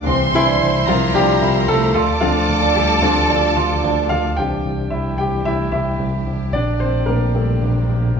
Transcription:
0.06 C2 E3 G3 C4 G4 C5 E5 C6
0.33 C2 E3 E4
0.47 D4
0.61 C2
0.87 C2 F3 C4 F4 A#4 A#5
1.14 C2 G3 D4 G4
1.41 C2 E4
1.68 C2 A3 A4
1.94 D2 A3 F4 A4 D5 F5 A5 D6
2.21 F3 A3 C4 D4 F4
2.49 D2
2.62 D4
2.75 D2 G3 G4
3.01 D2 F3 A3 C4 D4 F4
3.29 D2 D4
3.57 D2 F4
3.83 D2 D4
4.09 D2 F4 F5
4.36 C2 E3 G3 C4 D4 G4 G5
4.65 C2
4.90 C2 E4 E5
5.17 C2 G4 G5
5.45 C2 E4 E5
5.72 C2 E4 E5
5.99 C2
6.26 C2
6.52 A#1 D3 G3 A#3 D4 D5
6.80 A#1 C4 C5
7.06 A#1 A#3 A#4
7.34 A#1 G3 A#3 A4
7.61 A#1
7.89 A#1

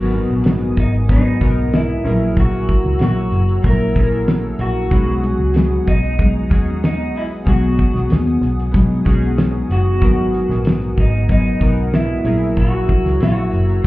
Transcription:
Already playing: G#1 G#2 F#3 B3 D#4 F#4 A#4 F#5 G#5 D#6
0.12 F#3 B3 D#4, closed hi-hat
0.29 A#1
0.44 G#2 F#3 B3, snare, closed hi-hat
0.48 D#4
0.60 closed hi-hat
0.77 G#1 D#4, kick, closed hi-hat
0.94 closed hi-hat
1.08 G#2 F#3 B3 D#4, kick, closed hi-hat
1.41 B1 B3 D#4 F#4 A#4, kick, closed hi-hat
1.74 E4, snare, closed hi-hat
2.04 A#1 A#2 F#3 C#4 E4 G#4 A#4 C#5 A#5 E6, closed hi-hat
2.37 A#1 F#4, kick, closed hi-hat
2.69 kick, closed hi-hat
2.85 C#2
2.99 A#1 A#2 F#3 C#4 F#4, snare, closed hi-hat
3.03 E4
3.16 closed hi-hat
3.32 F#1, closed hi-hat
3.49 closed hi-hat
3.62 A#1 A#2 F#3, kick, closed hi-hat
3.66 C#4 E4 A#4
3.95 A#1 C#4 E4 G#4 A4, kick, closed hi-hat
4.04 A#4
4.28 snare, closed hi-hat
4.59 A#1 F#4, closed hi-hat
4.90 B1 B2 F#3 G#3 B3 C#4 D#4 F#4 G#4 G#5 D#6, kick, closed hi-hat
5.22 F#3 G#3 D#4, closed hi-hat
5.39 C#2
5.54 B2 F#3 G#3, snare, closed hi-hat
5.58 D#4
5.87 B1 D#4, kick, closed hi-hat
6.04 closed hi-hat
6.19 F#3 G#3, kick, closed hi-hat
6.50 D#2 C#4 D#4 F#4 G#4, kick, closed hi-hat
6.84 D#4, snare, closed hi-hat
7.15 A#1 E4, open hi-hat
7.44 B1 B2 F#3 C#4 D#4 F#4 G#4, kick, closed hi-hat
7.49 G#3 D#4 F#4
7.79 kick, closed hi-hat
7.94 B1, snare
8.09 D#2, snare, closed hi-hat
8.27 closed hi-hat
8.41 B1, closed hi-hat
8.60 closed hi-hat
8.71 B2 F#3, kick, closed hi-hat
8.75 G#3 D#4
9.05 B1 C#4 D#4 F#4 G#4, kick, closed hi-hat
9.38 snare, closed hi-hat
9.70 F#1 F#4, closed hi-hat
9.99 G#1 G#2 F#3 B3 D#4 F#4, kick, closed hi-hat
10.03 B3 D#4 A#4
10.34 closed hi-hat
10.49 A#1, snare
10.65 snare, closed hi-hat
10.82 closed hi-hat
10.97 G#1 D#4, kick, closed hi-hat
11.28 G#2 F#3 B3 D#4, kick, closed hi-hat
11.60 B1 B3 D#4 F#4 A#4, kick, closed hi-hat
11.94 E4, snare, closed hi-hat
12.24 A#1 A#2 F#3 C#4 E4 G#4 A#4 C#5 A#5 E6, closed hi-hat
12.57 A#1 F#4, kick, closed hi-hat
12.88 F#3 C#4 E4, kick, closed hi-hat
13.05 C#2, snare
13.19 A#1 A#2 F#3 C#4 F#4, snare, closed hi-hat
13.23 E4
13.53 F#1, closed hi-hat
13.69 closed hi-hat
13.82 A#2

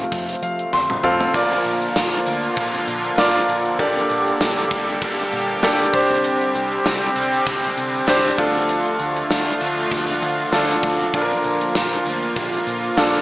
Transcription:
Already playing: C3 F3 A3 C4 F4 A4 F5
0.12 F2, kick, closed hi-hat, tambourine
0.29 closed hi-hat, tambourine
0.42 F3 F5, closed hi-hat, tambourine
0.59 closed hi-hat
0.73 F2 C6, high tom, tambourine
0.90 mid tom
1.03 F2 C4 F4 A4 F5, mid tom, tambourine
1.21 floor tom
1.34 A#1 A#2 D3 F3 A#3 F4 A#4 D5, kick, crash, tambourine
1.51 closed hi-hat
1.65 A#1, closed hi-hat, tambourine
1.82 closed hi-hat, tambourine
1.96 A#1, snare, tambourine
2.13 closed hi-hat
2.26 D2 F3 A#3, closed hi-hat, tambourine
2.43 closed hi-hat, tambourine
2.56 A#1 A#2 F3 A#3, kick, closed hi-hat, tambourine
2.74 closed hi-hat, tambourine
2.87 A#2, closed hi-hat, tambourine
3.04 closed hi-hat
3.17 A#1 A#2 F3 A#3 F4 A#4 D5, snare, tambourine
3.35 closed hi-hat
3.49 A#1, closed hi-hat, tambourine
3.65 closed hi-hat
3.79 A#1 G2 D3 G3 A#3 D4 G4 A4 D5, kick, closed hi-hat, tambourine
3.96 closed hi-hat
4.10 A#1, closed hi-hat, tambourine
4.27 closed hi-hat, tambourine
4.41 A#1, snare, tambourine
4.58 closed hi-hat
4.71 D2 D3 G3, kick, closed hi-hat, tambourine
4.88 closed hi-hat
5.01 A#1 G2 D3 G3, kick, closed hi-hat, tambourine
5.19 closed hi-hat, tambourine
5.32 A#2, closed hi-hat, tambourine
5.49 closed hi-hat
5.63 A#1 A#3 D4 G4 A4 D5, snare, tambourine
5.80 closed hi-hat
5.93 C2 C3 D3 G3 C4 D4 G4 C5, kick, closed hi-hat, tambourine
6.10 closed hi-hat
6.24 closed hi-hat, tambourine
6.41 closed hi-hat
6.55 C2, closed hi-hat, tambourine
6.72 closed hi-hat
6.85 C2, snare, tambourine
7.03 closed hi-hat
7.15 C2 G3 C4, closed hi-hat, tambourine
7.33 closed hi-hat, tambourine
7.46 C2 C3 G3 C4, kick, closed hi-hat, tambourine
7.63 closed hi-hat, tambourine
7.77 C3, closed hi-hat, tambourine
7.94 closed hi-hat, tambourine
8.07 C2 C3 G3 C4 D4 G4 C5, snare, tambourine
8.24 closed hi-hat
8.38 D2 D3 F3 A3 D4 F4 A4, kick, closed hi-hat, tambourine
8.55 closed hi-hat
8.69 closed hi-hat, tambourine
8.86 closed hi-hat
8.99 D2, closed hi-hat, tambourine
9.16 closed hi-hat
9.30 D2, snare, tambourine
9.47 closed hi-hat
9.60 D2 A3 D4, closed hi-hat, tambourine
9.78 closed hi-hat, tambourine
9.91 D2 D3 A3 D4, kick, closed hi-hat, tambourine
10.08 closed hi-hat, tambourine
10.22 D3, closed hi-hat, tambourine
10.39 closed hi-hat, tambourine
10.52 D2 D3 A3 D4 F4 A4, snare, tambourine
10.69 closed hi-hat
10.83 D2, kick, open hi-hat, tambourine
11.00 closed hi-hat
11.13 A#1 A#2 F3 A#3 D4 F4 A4, kick, closed hi-hat, tambourine
11.21 A#4
11.31 closed hi-hat
11.44 A#1, closed hi-hat, tambourine
11.61 closed hi-hat, tambourine
11.75 A#1, snare, tambourine
11.92 closed hi-hat
12.05 D2 F3 A#3, closed hi-hat, tambourine
12.23 closed hi-hat
12.36 A#1 A#2 F3 A#3, kick, closed hi-hat, tambourine
12.53 closed hi-hat, tambourine
12.67 A#2, closed hi-hat, tambourine
12.84 closed hi-hat, tambourine
12.97 A#1 A#2 F3 A#3 D4 F4 A4, snare, tambourine
13.14 closed hi-hat

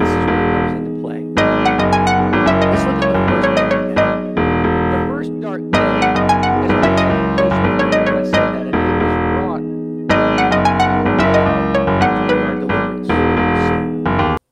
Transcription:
Already playing: D#5
0.00 E1 E3 B3 D#4 G#4
0.28 E1
1.36 G#1 F#3 B3 D#4 G#4 D#5
1.65 F#5
1.78 F#1 D#5
1.93 G#5
2.07 F#5
2.17 F#3 B3 D#4 G#4
2.32 G#1 F#3 B3 D#4 F#4
2.45 F#1 F#3 C#4 E4 A#4 E5
2.62 D#5
2.73 C#2
3.02 C#5
3.15 F#1
3.26 G#1 F#3 B3 D#4 G#4
3.44 C#5
3.57 D#5
3.71 C#5
3.96 G#1 D#5
4.35 E1 E3 B3 D#4 G#4
4.64 E1
5.72 G#1 F#3 B3 D#4 G#4 D#5
6.02 F#5
6.15 F#1 D#5
6.29 G#5
6.43 F#5
6.54 F#3 B3 D#4 G#4
6.68 G#1 F#3 B3 D#4 G#4
6.81 F#1 F#3 C#4 E4 A#4 E5
6.97 D#5
7.10 C#2
7.38 C#5
7.51 F#1
7.63 G#1 F#3 B3 D#4 G#4
7.79 C#5
7.92 D#5
8.06 C#5
8.33 G#1 D#5
8.72 E1 E3 B3 D#4 G#4
9.00 E1
10.08 G#1 F#3 B3 D#4 F#4 D#5
10.17 G#4
10.38 F#5
10.51 F#1 D#5
10.65 G#5
10.80 F#5
10.90 F#3 B3 D#4 A#4
11.04 G#1 F#3 B3 D#4 G#4
11.17 F#1 F#3 C#4 E4 A#4 E5
11.34 D#5
11.46 C#2
11.75 C#5
11.87 F#1
11.99 G#1 F#3 B3 D#4 G#4 F#5
12.29 B4
12.69 G#1
13.08 E1 E3 B3 D#4 F#4
13.17 G#4
13.37 E1
14.06 F#1
14.19 D#2

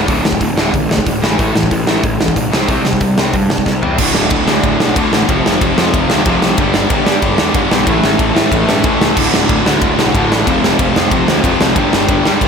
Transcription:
0.08 D1 D2 A2 D3, kick, open hi-hat
0.25 D1 D2 A2, snare
0.33 kick
0.40 D1 D2 A2, kick, open hi-hat
0.57 D1 D2 A2 D3, snare
0.73 A1 D2 A2, kick, open hi-hat
0.89 D2 A2, snare
0.98 kick
1.06 D1 D2 A2, kick, open hi-hat
1.22 A1 A2 E3 A3, snare
1.39 A1 A2 E3 A3, kick, open hi-hat
1.54 A1 A2 E3, snare
1.63 kick
1.71 A1 A2 E3, kick, open hi-hat
1.86 A1 A2 E3 A3, snare
2.03 A1 A2 E3, kick, open hi-hat
2.19 A2 E3, snare
2.28 kick
2.36 B1 A2 E3, kick, open hi-hat
2.51 C2 C3 G3 C4, snare
2.67 C2 C3 G3 C4, kick, open hi-hat
2.85 C2 C3 G3, snare
2.93 kick
3.00 C2 C3 G3, kick, open hi-hat
3.17 C2 C3 G3 C4, snare
3.33 G2 C3 G3, kick, open hi-hat
3.50 C3 G3, snare
3.58 kick
3.66 C2 C3 G3, kick, snare
3.81 E2 C3 G3 C4, floor tom
3.97 D1 D2 A2 D3, kick, crash
4.01 A3 F#4
4.15 D1, snare
4.30 D1, kick, ride
4.46 D2 A2 D3, snare
4.64 D1, kick, ride
4.78 B1 D2 A2 D3 A3 F#4, snare
4.94 D1 D2 A2 D3 A3, kick, ride
4.99 F#4
5.12 A1, snare
5.27 F1 F2 C3 F3 A3, kick, ride
5.31 C4 F4
5.45 F1, snare
5.61 F1, kick, ride
5.75 F2 C3 F3, snare
5.94 F1, kick, ride
6.09 D2 F2 C3 F3 A3 C4 F4, snare
6.25 F1 F2 C3 F3, kick, ride
6.29 A3 C4 F4
6.42 C2, snare
6.57 G1 G2 D3 G3 B3, kick, ride
6.61 D4 G4
6.74 G1, snare
6.90 G1, kick, ride
7.05 G2 D3 G3, snare
7.22 G1, kick, ride
7.36 E2 G2 D3 G3 B3 D4 G4, snare
7.53 G1 G2 D3 G3 B3 D4, kick, ride
7.57 G4
7.71 B1, snare
7.85 A1 A2 E3 A3 C#4, kick, ride
7.89 E4 A4
8.03 A1, snare
8.19 A1, kick, ride
8.34 A2 E3 A3, snare
8.52 A1, kick, ride
8.66 G2 A2 E3 A3 C#4 E4 A4, snare
8.83 A1 A2 E3 A3 C#4 E4, kick, ride
8.87 A4
9.00 C#2, snare
9.15 D1 D2 A2 D3 A3 F#4, kick, crash
9.34 D1, snare
9.49 D1, kick, ride
9.64 D2 A2 D3, snare
9.81 D1, kick, ride
9.96 B1 D2 A2 D3 A3 F#4, snare
10.12 D1 D2 A2 D3 A3, kick, ride
10.16 F#4
10.30 A1, snare
10.45 F1 F2 C3 F3 A3 C4, kick, ride
10.49 F4
10.62 F1, snare
10.79 F1, kick, ride
10.94 F2 C3 F3, snare
11.11 F1, kick, ride
11.26 D2 C3 F3 A3 C4 F4, snare
11.30 F2
11.42 F1 F2 C3 F3 A3 C4, kick, ride
11.46 F4
11.61 C2, snare
11.74 G1 G2 D3 G3 B3 D4 G4, kick, ride
11.93 G1, snare
12.09 G1, kick, ride
12.23 G2 D3 G3, snare
12.41 G1, kick, ride

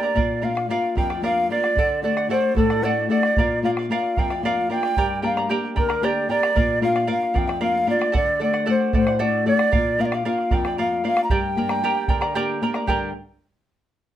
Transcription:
Already playing: A#3 D4 G4 D5
0.03 A#4 D5 A#5
0.15 A#2 A#4 D5 F5, bombo low
0.42 A#3 D4 F4 A#4 D5 F5
0.55 D5 F5, bombo rim
0.69 A#3 D4 F4 A#4 D5 F5
0.84 bombo rim
0.95 F2 A#4 D5 F5 G5, bombo rim, bombo low
1.10 D5 F5, bombo rim
1.22 A#3 D4 F4 A#4 D5 F5, bombo rim
1.49 A#3 D4 F4 A#4 D5 F5
1.64 D5 F5, bombo rim
1.75 D3 A4 D5 F#5, bombo low
2.02 A3 D4 F#4 A4 D5 F#5
2.17 D5 F#5, bombo rim
2.29 A3 D4 F#4 A4 C5 D5 F#5
2.44 bombo rim
2.55 A2 A4 D5 F#5, bombo rim, bombo low
2.70 D5 F#5, bombo rim
2.82 A3 D4 F#4 A4 D5 F#5, bombo rim
3.09 A3 D4 F#4 A4 D5 F#5
3.23 D5 F#5, bombo rim
3.36 A#2 A#4 D5 F5, bombo low
3.62 A#3 D4 F4 A#4 D5 F5
3.77 D5 F5, bombo rim
3.89 A#3 D4 F4 A#4 D5 F5
4.03 bombo rim
4.16 F2 A#4 D5 F5 G5, bombo rim, bombo low
4.30 D5 F5, bombo rim
4.42 A#3 D4 F4 A#4 D5 F5, bombo rim
4.69 A#3 D4 F4 A#4 D5 F5 G5
4.83 D5 F5, bombo rim
4.97 G2 G4 A#4 D5 G5 A#5, bombo rim, bombo low
5.11 bombo rim
5.22 A#3 D4 G4 A#4 D5 F5 G5 A#5, bombo rim
5.37 A#4 D5 A#5, bombo rim
5.49 A#3 D4 G4 A#4 D5 G5 A#5
5.64 bombo rim
5.76 D3 A#4 D5 G5 A#5, bombo rim, bombo low
5.89 A#4 D5 A#5, bombo rim
6.01 A#3 D4 G4 A#4 D5 G5 A#5, bombo rim
6.28 A#3 D4 G4 A#4 D5 G5 A#5
6.43 A#4 D5 A#5, bombo rim
6.55 A#2 A#4 D5 F5, bombo low
6.81 A#3 D4 F4 A#4 D5 F5
6.96 D5 F5, bombo rim
7.07 A#3 D4 F4 A#4 D5 F5
7.11 F5
7.23 bombo rim
7.34 F2 A#4 D5 F5, bombo rim, bombo low
7.38 G5
7.47 D5 F5, bombo rim
7.61 A#3 D4 F4 A#4 D5 F5, bombo rim
7.87 A#3 D4 F4 A#4 D5 F5
7.99 D5 F5, bombo rim
8.12 D3 A4 D5 F#5, bombo low
8.17 D5
8.39 A3 D4 F#4 A4 D5 F#5
8.53 D5 F#5, bombo rim
8.66 A3 D4 F#4 A4 D5 F#5
8.70 C5
8.81 bombo rim
8.93 A2 A4 C5 D5 F#5, bombo rim, bombo low
9.07 D5 F#5, bombo rim
9.19 A3 D4 F#4 A4 D5 F#5, bombo rim
9.46 A3 D4 F#4 A4 D5 F#5
9.59 D5 F#5, bombo rim
9.72 A#2 A#4 D5 F5, bombo low
9.99 A#3 D4 F4 A#4 D5 F5
10.06 D5
10.12 D5 F5, bombo rim
10.25 A#3 D4 F4 A#4 D5 F5
10.38 bombo rim
10.51 F2 A#4 D5 F5 G5, bombo rim, bombo low
10.65 D5 F5, bombo rim
10.78 A#3 D4 F4 A#4 D5 F5, bombo rim
11.04 A#3 D4 F4 A#4 D5 F5
11.17 D5 F5, bombo rim
11.24 A#5
11.30 G2 G4 A#4 D5 G5 A#5, bombo low
11.56 A#3 D4 G4 A#4 D5 G5 A#5
11.69 A#4 D5 A#5, bombo rim
11.83 A#3 D4 G4 A#4 D5 G5 A#5
11.95 bombo rim
12.08 D3 A#4 D5 G5 A#5, bombo low
12.21 A#4 D5 A#5, bombo rim
12.35 A#3 D4 G4 A#4 D5 G5 A#5
12.61 A#3 D4 G4 A#4 D5 G5 A#5
12.74 A#4 D5 A#5, bombo rim
12.86 G2 D3 D4 G4 A#4 D5 G5 A#5, bombo low

